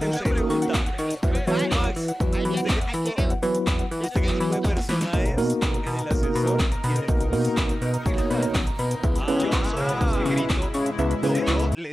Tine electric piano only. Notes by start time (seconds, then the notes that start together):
0.25 A#3 C#4 D#4 F#4 A#4
1.23 F#3 B3 E4 F#4 B4
1.47 F#3 B3 E4 F#4 C#5
2.20 F#3 B3 E4 F#4 B4
3.18 F#3 B3 E4 F#4 B4
3.42 F#3 B3 E4 F#4 B4
4.16 F#3 B3 E4 F#4 B4
5.13 A#3 B3 D#4 F#4 A#4
5.37 A#3 B3 D#4 F#4 A#4
6.11 A#3 B3 D#4 F#4 A#4
7.08 A#3 B3 D#4 F#4 A#4
7.32 A#3 B3 D#4 F#4 A#4
8.06 A#3 B3 D#4 F#4 C#5
9.03 B3 C#4 E4 G#4 B4
9.28 B3 C#4 E4 G#4 B4
10.01 B3 C#4 E4 G#4 B4
10.99 B3 C#4 E4 G#4 B4
11.23 B3 C#4 E4 G#4 B4